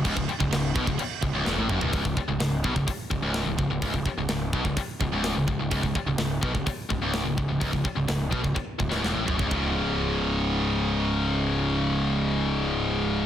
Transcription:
0.05 picked electric bass C#1, distorted electric guitar C#2, kick, crash
0.16 picked electric bass C#1, distorted electric guitar C#2, kick
0.28 muted picked electric bass stroke, muted distorted electric guitar stroke, crash
0.40 picked electric bass C#1, distorted electric guitar C#2, kick
0.52 picked electric bass C#1, distorted electric guitar C#2, snare, crash
0.75 picked electric bass B1, distorted electric guitar B2, kick, crash
0.87 picked electric bass C#1, distorted electric guitar C#2, kick
0.99 muted picked electric bass stroke, muted distorted electric guitar stroke, crash
1.22 picked electric bass C#1, distorted electric guitar C#2, kick, crash
1.34 picked electric bass C#1, distorted electric guitar C#2
1.46 picked electric bass E1, distorted electric guitar E2, snare
1.58 picked electric bass A1, distorted electric guitar A2
1.69 picked electric bass F#1, distorted electric guitar F#2, mid tom
1.81 picked electric bass C#1, distorted electric guitar C#2, floor tom
1.93 picked electric bass C#1, distorted electric guitar C#2, kick, open hi-hat
2.05 picked electric bass C#1, distorted electric guitar C#2, kick
2.17 muted picked electric bass stroke, muted distorted electric guitar stroke, kick
2.29 picked electric bass C#1, distorted electric guitar C#2
2.40 picked electric bass C#1, distorted electric guitar C#2, snare, open hi-hat
2.64 picked electric bass B1, distorted electric guitar B2, kick
2.76 picked electric bass C#1, distorted electric guitar C#2, kick
2.87 muted distorted electric guitar stroke, muted picked electric bass stroke, kick, open hi-hat
3.11 picked electric bass C#1, distorted electric guitar C#2, kick
3.23 picked electric bass C#1, distorted electric guitar C#2
3.34 snare, open hi-hat
3.46 picked electric bass C#1, distorted electric guitar C#2
3.58 picked electric bass C#1, distorted electric guitar C#2, kick
3.70 picked electric bass C#1, distorted electric guitar C#2
3.82 picked electric bass C#1, distorted electric guitar C#2, kick, open hi-hat
3.94 picked electric bass C#1, distorted electric guitar C#2, kick
4.06 muted picked electric bass stroke, muted distorted electric guitar stroke, kick
4.18 picked electric bass C#1, distorted electric guitar C#2
4.29 picked electric bass C#1, distorted electric guitar C#2, snare, open hi-hat
4.53 picked electric bass B1, distorted electric guitar B2, kick
4.65 picked electric bass C#1, distorted electric guitar C#2, kick
4.77 muted picked electric bass stroke, muted distorted electric guitar stroke, kick, open hi-hat
5.00 picked electric bass C#1, distorted electric guitar C#2, kick
5.12 picked electric bass C#1, distorted electric guitar C#2
5.24 snare, open hi-hat
5.34 picked electric bass C#1, distorted electric guitar C#2
5.48 picked electric bass C#1, distorted electric guitar C#2, kick
5.58 picked electric bass C#1, distorted electric guitar C#2
5.71 picked electric bass C#1, distorted electric guitar C#2, kick, open hi-hat
5.83 picked electric bass C#1, distorted electric guitar C#2, kick
5.95 muted picked electric bass stroke, muted distorted electric guitar stroke, kick
6.06 picked electric bass C#1, distorted electric guitar C#2
6.18 picked electric bass C#1, distorted electric guitar C#2, snare, open hi-hat
6.42 picked electric bass B1, distorted electric guitar B2, kick
6.54 picked electric bass C#1, distorted electric guitar C#2, kick
6.66 muted distorted electric guitar stroke, muted picked electric bass stroke, kick, open hi-hat
6.90 picked electric bass C#1, distorted electric guitar C#2, kick
7.01 picked electric bass C#1, distorted electric guitar C#2
7.14 snare, open hi-hat
7.25 picked electric bass C#1, distorted electric guitar C#2
7.37 picked electric bass C#1, distorted electric guitar C#2, kick
7.48 picked electric bass C#1, distorted electric guitar C#2
7.60 picked electric bass C#1, distorted electric guitar C#2, kick, open hi-hat
7.72 picked electric bass C#1, distorted electric guitar C#2, kick
7.84 muted distorted electric guitar stroke, muted picked electric bass stroke, kick
7.96 picked electric bass C#1, distorted electric guitar C#2
8.08 picked electric bass C#1, distorted electric guitar C#2, snare, open hi-hat
8.31 picked electric bass B1, distorted electric guitar B2, kick
8.43 picked electric bass C#1, distorted electric guitar C#2, kick
8.55 muted distorted electric guitar stroke, muted picked electric bass stroke, kick
8.79 picked electric bass C#1, distorted electric guitar C#2, kick
8.90 picked electric bass C#1, distorted electric guitar C#2, snare
9.02 picked electric bass E1, distorted electric guitar E2, snare
9.13 picked electric bass A1, distorted electric guitar A2
9.25 picked electric bass F#1, distorted electric guitar F#2, floor tom
9.38 picked electric bass C#1, distorted electric guitar C#2, kick
9.49 picked electric bass C#1, distorted electric guitar C#2 G#2, kick, floor tom
9.53 distorted electric guitar C#3

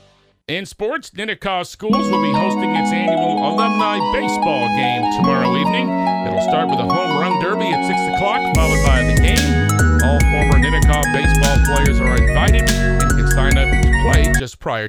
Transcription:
1.89 synth keys G#3 B3, analog synth pad G#3 D#4 B4, flute C#5, synth bell C#6
1.94 synth keys D#4 B4
2.13 synth bell B5
2.34 flute D#5, synth bell A#5
2.55 flute F#5
2.76 synth bell G#5
3.07 synth bell E5
3.17 synth bell F#5
3.37 synth bell G#5
3.58 flute G#5, synth bell C#6
3.79 synth bell B5
4.00 synth bell A#5, flute B5
4.21 flute F#5
4.41 flute G#5, synth bell G#5
4.62 synth bell G#5
4.83 synth bell F#5
5.03 synth bell G#5, flute A#5
5.20 synth keys F#3 A#3, analog synth pad F#3 C#4 A#4, flute C#5, synth bell C#6
5.25 synth keys C#4 A#4
5.45 synth bell B5
5.65 flute D#5, synth bell A#5
5.86 flute E5
6.07 synth bell G#5
6.37 synth bell E5
6.48 synth bell F#5
6.69 synth bell G#5
6.89 flute F#5, synth bell C#6
7.11 synth bell B5
7.31 flute A#5, synth bell A#5
7.51 flute E5
7.72 flute F#5, synth bell G#5
7.93 synth bell G#5
8.13 synth bell F#5
8.34 synth bell G#5
8.52 808-style bass G#1, synth keys D#3 G#3 B3, analog synth pad D#3 B3 G#4, flute C#5, synth bell C#7, kick, closed hi-hat, crash
8.57 synth keys G#4 B4
8.75 synth bell B6
8.87 808-style bass G#1, kick
8.96 flute D#5, synth bell A#6
9.17 808-style bass D#2, flute F#5, kick, closed hi-hat
9.28 closed hi-hat
9.37 synth bell G#6, snare, clap, closed hi-hat
9.58 808-style bass G#2
9.69 synth bell E6, closed hi-hat
9.79 808-style bass D#2, synth bell F#6, closed hi-hat
9.99 synth bell G#6, closed hi-hat
10.20 808-style bass G#1, flute G#5, synth bell C#7, kick, closed hi-hat
10.41 808-style bass G#1, synth bell B6
10.52 808-style bass G#1, kick
10.62 flute B5, synth bell A#6
10.82 808-style bass G#1, flute F#5, kick, closed hi-hat
10.93 closed hi-hat
11.03 flute G#5, synth bell G#6, closed hi-hat
11.14 cross-stick
11.24 808-style bass G#1, synth bell G#6
11.35 closed hi-hat
11.44 synth bell F#6, snare, clap, closed hi-hat
11.55 808-style bass G#1, kick
11.65 flute A#5, synth bell G#6, closed hi-hat
11.76 closed hi-hat
11.83 808-style bass F#1, synth keys C#3 F#3 A#3, analog synth pad C#3 A#3 F#4, flute C#5, synth bell C#7, kick, closed hi-hat
11.88 synth keys F#4 A#4
12.07 808-style bass A#1, synth bell B6
12.17 808-style bass F#1, kick
12.27 flute D#5, synth bell A#6
12.38 808-style bass F#2
12.48 808-style bass F#1, flute E5, kick, closed hi-hat
12.59 closed hi-hat
12.68 synth bell G#6, snare, clap, closed hi-hat
12.99 synth bell E6, closed hi-hat
13.10 808-style bass F#1, synth bell F#6, closed hi-hat
13.31 synth bell G#6, closed hi-hat
13.51 808-style bass F#1, flute F#5, synth bell C#7, kick, closed hi-hat
13.72 808-style bass F#1, synth bell B6
13.83 808-style bass F#1, kick
13.93 flute A#5, synth bell A#6
14.04 808-style bass F#2
14.13 808-style bass F#1, flute E5, kick, closed hi-hat
14.24 closed hi-hat
14.34 flute F#5, synth bell G#6, closed hi-hat

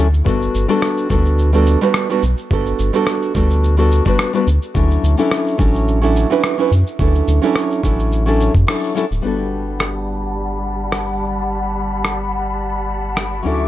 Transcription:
Already playing: analog synth bass D2
0.14 shaker
0.24 analog synth bass G1, nylon-string guitar G3 B3 D4 F#4 A4, kick, shaker
0.42 shaker
0.55 analog synth bass G1, shaker
0.68 nylon-string guitar G3 B3 D4 F#4 A4, shaker
0.82 cross-stick, shaker
0.97 shaker
1.09 analog synth bass D2, nylon-string guitar G3 B3 D4 F#4 A4, kick, shaker
1.25 shaker
1.39 shaker
1.53 nylon-string guitar G3 B3 D4 F#4 A4, shaker
1.66 shaker
1.81 nylon-string guitar G3 B3 D4 F#4 B4, shaker
1.94 cross-stick, shaker
2.09 nylon-string guitar G3 B3 D4 F#4 B4, shaker
2.23 analog synth bass B1, shaker
2.38 shaker
2.51 analog synth bass G1, nylon-string guitar G3 B3 D4 F#4 A4, kick, shaker
2.66 shaker
2.79 analog synth bass G1, shaker
2.93 nylon-string guitar G3 B3 D4 F#4 A4, shaker
3.07 cross-stick, shaker
3.22 shaker
3.34 analog synth bass D2, nylon-string guitar G3 B3 D4 F#4 A4, kick, shaker
3.51 shaker
3.64 shaker
3.77 nylon-string guitar G3 B3 D4 F#4 A4, shaker
3.92 shaker
4.05 nylon-string guitar G3 B3 D4 F#4 B4, kick, shaker
4.19 cross-stick, shaker
4.33 nylon-string guitar G3 B3 D4 F#4 B4, shaker
4.47 analog synth bass D2, shaker
4.62 shaker
4.74 analog synth bass D2, nylon-string guitar F#3 C#4 D4 E4 A4, kick, shaker
4.91 shaker
5.03 analog synth bass D2, shaker
5.17 nylon-string guitar F#3 C#4 D4 E4 A4, shaker
5.31 cross-stick, shaker
5.47 shaker
5.58 analog synth bass A1, nylon-string guitar F#3 C#4 D4 E4 A4, kick, shaker
5.75 shaker
5.88 shaker
6.01 nylon-string guitar F#3 C#4 D4 E4 A4, shaker
6.16 shaker
6.30 nylon-string guitar F#3 C#4 D4 E4 B4, shaker
6.44 cross-stick, shaker
6.58 nylon-string guitar F#3 C#4 D4 E4 B4, shaker
6.71 analog synth bass F#2, shaker
6.87 shaker
6.99 analog synth bass D2, nylon-string guitar F#3 C#4 D4 E4 A4, kick, shaker
7.15 shaker
7.28 analog synth bass D2, shaker
7.42 nylon-string guitar F#3 C#4 D4 E4 A4, shaker
7.56 cross-stick, shaker
7.71 shaker
7.83 analog synth bass A1, nylon-string guitar F#3 C#4 D4 E4 A4, kick, shaker
7.99 shaker
8.12 shaker
8.26 nylon-string guitar F#3 C#4 D4 E4 A4, shaker
8.41 shaker
8.54 analog synth bass F#2, kick, shaker
8.67 nylon-string guitar F#3 C#4 D4 E4 A4, cross-stick, shaker
8.84 shaker
8.95 nylon-string guitar F#3 C#4 D4 E4 A4, shaker
9.11 analog synth bass D1, shaker
9.22 analog synth bass G1, nylon-string guitar G3 B3 D4 F#4, string section G3 F#5 A5 B5
9.26 nylon-string guitar A4
9.80 cross-stick
10.92 cross-stick
12.05 cross-stick
13.17 cross-stick
13.43 analog synth bass D2, nylon-string guitar F#3 C#4 D4 E4, string section F#4 E5 C#6 D6
13.47 nylon-string guitar A4

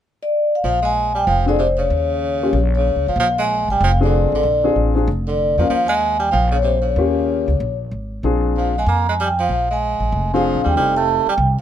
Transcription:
0.23 vibraphone D5
0.55 vibraphone F5
0.64 upright bass A#1, tenor saxophone F3, vibraphone F5
0.82 tenor saxophone G#3, vibraphone G#5
1.15 tenor saxophone G3, vibraphone G5
1.26 upright bass F1, tenor saxophone F3, vibraphone F5
1.46 tenor saxophone D3, grand piano C4 D4 F4 G#4, vibraphone D5
1.59 tenor saxophone C3, vibraphone C5
1.78 tenor saxophone C#3, vibraphone C#5
1.90 upright bass D#2
2.42 grand piano A#3 C#4 F4 G4
2.53 upright bass A#1
2.75 tenor saxophone C#3, vibraphone C#5
2.96 upright bass C#2
3.07 upright bass G#1, tenor saxophone F3, vibraphone F5
3.16 upright bass A#1, tenor saxophone F3
3.21 vibraphone F5
3.39 tenor saxophone G#3, vibraphone G#5
3.68 upright bass G#1, tenor saxophone G3, vibraphone G5
3.81 upright bass F1, tenor saxophone F3, vibraphone F5
4.00 grand piano C4 D4 F4 G#4, vibraphone D5
4.05 tenor saxophone D3
4.32 upright bass G#1, tenor saxophone D3, vibraphone D5
4.43 upright bass A#1
4.64 grand piano C4 D4 F4 G#4
4.76 upright bass A1
4.95 grand piano C4 D4 F4 G#4
5.08 upright bass F1
5.27 tenor saxophone D3, vibraphone D5
5.58 upright bass E2, tenor saxophone F3, grand piano A#3 C#4 F4 A#4, vibraphone F5
5.70 upright bass D#2, tenor saxophone F3, vibraphone F5
5.88 tenor saxophone G#3, vibraphone G#5
6.19 tenor saxophone G3, vibraphone G5
6.31 upright bass A#1, tenor saxophone F3, vibraphone F5
6.52 tenor saxophone C#3, vibraphone C#5
6.62 tenor saxophone C3, vibraphone C5
6.82 tenor saxophone C#3, vibraphone C#5
6.96 upright bass D#2, grand piano A#3 C#4 F4 G4
7.48 upright bass C#2
7.60 upright bass A#1
7.91 upright bass G#1
8.23 upright bass A#1, grand piano C4 D4 F4 G#4
8.57 tenor saxophone F3, vibraphone F5
8.78 tenor saxophone G#3, vibraphone G#5
8.86 upright bass F2, tenor saxophone A#3, vibraphone A#5
9.09 tenor saxophone G#3, vibraphone G#5
9.20 tenor saxophone G3, vibraphone G5
9.39 tenor saxophone F3, vibraphone F5
9.49 upright bass A#1
9.71 tenor saxophone G#3, vibraphone G#5
10.00 upright bass A1
10.12 upright bass F1
10.34 tenor saxophone F3, grand piano C4 D4 F4 G#4, vibraphone F5
10.55 upright bass A#1
10.64 upright bass D#2, tenor saxophone G3, vibraphone G5
10.76 upright bass F1, tenor saxophone G3, grand piano C4 D#4 G4 A4, vibraphone G5
10.97 tenor saxophone A3, vibraphone A5
11.26 tenor saxophone G3, vibraphone G5, muted upright bass stroke
11.38 upright bass C2

